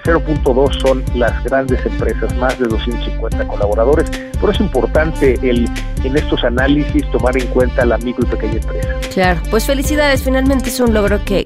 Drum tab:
HH |x-----------x-----x-x-x-x-----x-----x-----x-----|x-----------x-----x-----x-----x-----x-----------|x-----------x-----x-x-x-x-----x-----x-----x-----|x-----o-----x-----x--x--x-----x-----x-----------|
CP |------------------------x-----------------------|------------------------x-----------------------|------------------------x-----------------------|------------------------x-----------x-----------|
SD |---r--------------------------------------------|---r--------------------------------------------|---r--------------------------------------------|---r--------------------------------------------|
BD |o--------o--------o-----------o-----o-----------|o--------o--------o-----------o-----------------|o--------o--------o-----------o-----o-----------|o--------o--------o-----------o-----o-----------|

HH |x-----------x-----x-x-x-x-----x-----x-----x-----|x-----------x-----x-----x-----x-----x-----------|x-----------x-----x-x-x-x-----x-----x-----x-----|
CP |------------------------x-----------------------|------------------------x-----------------------|------------------------x-----------------------|
SD |---r--------------------------------------------|---r--------------------------------------------|---r--------------------------------------------|
BD |o--------o--------o-----------o-----o-----------|o--------o--------o-----------o-----------------|o--------o--------o-----------o-----o-----------|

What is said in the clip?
0.2 son las grandes empresas, más de 250 colaboradores. Por eso es importante el en estos análisis tomar en cuenta la micro y pequeña empresa. Claro, pues felicidades, finalmente es un logro que,